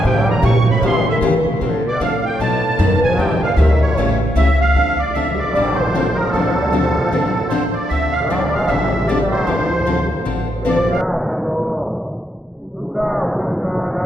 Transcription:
X:1
M:4/4
L:1/8
Q:"Swing" 1/4=153
K:Dm
V:1 name="Accordion"
g b ^c' =b ^b e z2 | z d f g a3 ^g | g f e ^c2 z e f- | f d e d2 c2 B |
A6 c d | e f d f e2 d c- | c3 z3 d f |]
V:2 name="Steel-string acoustic guitar"
[^C,E,A,^CG] z [C,E,A,CG] z [C,E,A,CG] z [C,E,A,CG] z | [D,F,CDA] z [D,F,CDA] z [=B,,^F,A,^D^F] z [B,,F,A,DF] z | [E,B,DG] z [E,B,DG] z [^C,E,A,^CG] z [C,E,A,CG] z | [D,F,CDA] z [D,F,CDA] z [D,F,CDA] z [D,F,CDA] z |
[D,F,CDA] z [D,F,CDA] z [D,F,CDA] z [D,F,CDA] z | [D,F,CDA] z [D,F,CDA] z [D,F,CDA] z [D,F,CDA] z | [D,F,CDA] z [D,F,CDA] z [D,F,CDA] z [D,F,CDA] z |]
V:3 name="Upright bass" clef=bass
A,,2 B,,2 ^B,,2 E, z | D,2 C,2 =B,,2 ^F,, z | E,, z D,,2 A,,,2 ^C,,2 | D,,4 A,,,4 |
D,,4 A,,,4 | D,,4 A,,,4 | D,,4 A,,,4 |]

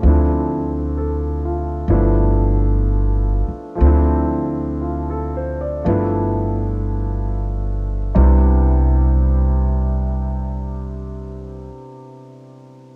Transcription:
X:1
M:4/4
L:1/16
Q:"Swing" 1/4=56
K:C
V:1 name="Grand piano"
z4 A2 F3 z6 z | z4 F A c d z8 | z16 |]
V:2 name="Grand piano"
[F,A,CDE]8 [F,A,B,DE]8 | [F,A,CDE]8 [F,A,B,DE]8 | [C,G,B,DE]16 |]
V:3 name="Upright bass" clef=bass
D,,8 G,,,6 z2 | D,,8 G,,,8 | C,,16 |]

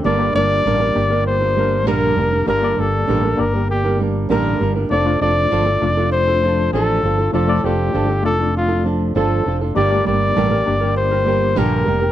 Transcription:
X:1
M:4/4
L:1/16
Q:1/4=99
K:Gm
V:1 name="Flugelhorn"
d2 d6 c4 B4 | B2 A4 B2 G2 z2 B3 z | d2 d6 c4 A4 | A2 G4 A2 F2 z2 A3 z |
d2 d6 c4 B4 |]
V:2 name="Nylon-string guitar"
[G,,D,G,B,DB]2 [G,B,DB]2 [G,,D,G,B,DB] [G,B,DB]2 [G,B,DB]2 [G,B,DB] [G,B,DB]2 [G,,D,G,B,DB]2 [G,B,DB] [G,B,DB] | [G,,D,G,B,DB]2 [G,B,D]2 [G,,D,G,B,DB] [G,B,DB]2 [G,B,DB]2 [G,B,DB] [G,B,DB]2 [G,,D,G,B,DB]2 [G,B,DB] [G,B,DB] | [F,DFA]2 [F,DFA]2 [F,DFA] [DFA]2 [DFA]2 [DFA] [F,DFA]2 [F,DFA]2 [F,DFA] [DFA] | [F,DFA]2 [F,DFA]2 [F,DFA] [DFA]2 [DFA]2 [DFA] [F,DFA]2 [F,DFA]2 [F,DFA] [DFA] |
[G,,D,G,B,GB]2 [G,B,GB]2 [G,,D,G,B,GB] [G,B,GB]2 [G,B,GB]2 [G,B,GB] [G,B,GB]2 [G,,D,G,B,GB]2 [G,B,GB] [G,B,GB] |]
V:3 name="Reed electric piano"
[B,DGd] [B,DGd]4- [B,DGd] [B,DGd]6- [B,DGd] z3 | [B,DGd] [B,DGd]4- [B,DGd] [B,DGd]6- [B,DGd] z3 | [A,DFd] [A,DFd]4- [A,DFd] [A,DFd]6- [A,DFd] z3 | [A,DFd] [A,DFd]4- [A,DFd] [A,DFd]6- [A,DFd] z3 |
[B,DGd] [A,B,DGd]4- [A,B,DGd] [B,DGd]6- [B,DGd] z3 |]
V:4 name="Fretless electric bass" clef=bass
G,,,2 G,,,2 A,,,2 G,,,6 B,,,2 F,,,2 | G,,,2 G,,,2 A,,,2 G,,,6 A,,,2 G,,,2 | F,,,2 F,,,2 G,,,2 F,,,6 A,,,2 G,,,2 | F,,,2 F,,,2 G,,,2 F,,,6 G,,,2 F,,,2 |
G,,,2 G,,,2 A,,,2 G,,,6 B,,,2 F,,,2 |]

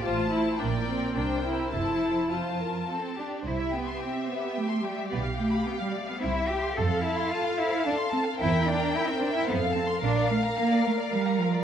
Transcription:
X:1
M:3/4
L:1/16
Q:1/4=109
K:F
V:1 name="Violin section"
a4 g4 g4 | a4 a6 z2 | [K:C] e12 | f8 e4 |
f12 | g8 f4- | [K:Bblyd] f12 |]
V:2 name="Violin section"
c4 [Bd]4 [Bc]4 | [Ac]4 c2 B2 A2 G2 | [K:C] c e g c' g e c e g c' g e | d f g b g f d f c e g c' |
c f a c' a f c f a c' a f | c e g _b g e c e c f a c' | [K:Bblyd] B d f b f d B d f b f d |]
V:3 name="Viola section"
F2 E2 D2 C2 D2 E2 | E4 F4 z4 | [K:C] G12- | G12 |
A12 | _B8 A4 | [K:Bblyd] B12 |]
V:4 name="Cello section"
A,,4 B,,4 C,4 | F,,8 C2 D2 | [K:C] E2 B,2 C2 B,2 A,2 G,2 | B,2 A,2 B, G, A, B, E2 G2 |
A2 E2 F2 E2 D2 C2 | E2 D2 E C D E B,2 C2 | [K:Bblyd] D2 A,2 B,2 A,2 G,2 F,2 |]
V:5 name="Double bass section" clef=bass
A,,,4 B,,,4 C,,4 | F,,,4 z8 | [K:C] C,,4 z8 | B,,,4 z4 C,,4 |
F,,4 z8 | E,,4 z4 F,,4 | [K:Bblyd] B,,,4 z8 |]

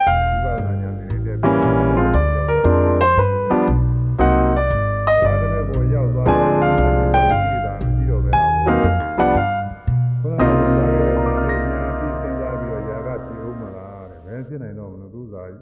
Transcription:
X:1
M:4/4
L:1/8
Q:"Swing" 1/4=116
K:Cm
V:1 name="Grand piano"
f2 z6 | d B2 c =B z3 | _g d2 e d z3 | a f2 g f z3 |
a f2 ^f =f z3 | z2 [Bdfbd'f'b']6- | [Bdfbd'f'b']8 |]
V:2 name="Grand piano"
z4 z [=E,G,B,^C]2 [F,A,=CF] | z2 [F,A,CD] z2 [F,G,=B,D] z2 | [_G,B,CE] z6 z | [F,A,CD]4 z4 |
z [^F,B,CE] z [=F,G,=B,D] z4 | [C,B,CEFe]8- | [C,B,CEFe]8 |]
V:3 name="Upright bass" clef=bass
=E,,,2 G,,,2 =A,,,2 B,,,2 | D,,2 F,,2 G,, z =B,,,2 | C,,2 A,,,2 G,,,2 =B,,,2 | D,,2 C,,2 G,,,2 =B,,,2 |
E,,2 (3F,, E,, C,, G,, z =B,,2 | C,,8- | C,,8 |]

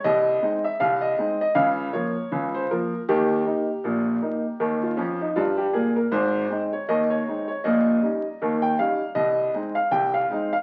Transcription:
X:1
M:2/4
L:1/16
Q:"Swing 16ths" 1/4=79
K:Ab
V:1 name="Grand piano"
e3 _f =f e2 e | f2 d3 c B2 | G8- | G F D E F G A B |
c3 d e d2 d | e4- e g f2 | e3 f g f2 f |]
V:2 name="Grand piano" clef=bass
[C,,C,]2 [A,CE]2 [C,,C,]2 [A,CE]2 | [D,,D,]2 [F,B,F]2 [D,,D,]2 [F,B,F]2 | [E,,E,]2 [B,E]2 [B,,,B,,]2 [B,E]2 | [E,,E,]2 [F,,F,]2 [G,,G,]2 [B,,B,]2 |
[A,,,A,,]2 [A,CE]2 [E,,E,]2 [A,CE]2 | [B,,,B,,]2 [G,DE]2 [E,,E,]2 [G,DE]2 | [C,,C,]2 [A,CE]2 [C,,C,]2 [A,CE]2 |]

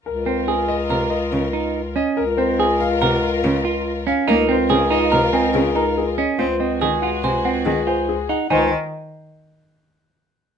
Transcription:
X:1
M:5/4
L:1/8
Q:1/4=142
K:Db
V:1 name="Celesta"
z8 z2 | z8 z2 | z4 b a z b z2 | z4 a g z a z2 |
a z8 z |]
V:2 name="Grand piano"
B c A e f e z3 e | B c A f g f z3 f | B c A e f e A B A e | c e A g a g A c A g |
c z8 z |]
V:3 name="String section"
[FB]8- [FB] z | [FB]8- [FB] z | [FB]8- [FB] z | [GA]8- [GA] z |
z8 z2 |]
V:4 name="Clean electric guitar"
z C A z B z2 E z D | z C A z B z2 F z D | E C A E B C z E z D | F C A F c C z F z E |
E z8 z |]
V:5 name="Cello" clef=bass
z4 C, z D, z3 | z4 C, z D, z3 | B, z D, z C, z D, z3 | C z E, z C, z E, z3 |
E, z8 z |]
V:6 name="Bass clarinet" clef=bass
D,,8- D,,2 | D,,8- D,,2 | D,,8- D,,2 | D,,8- D,,2 |
D,, z8 z |]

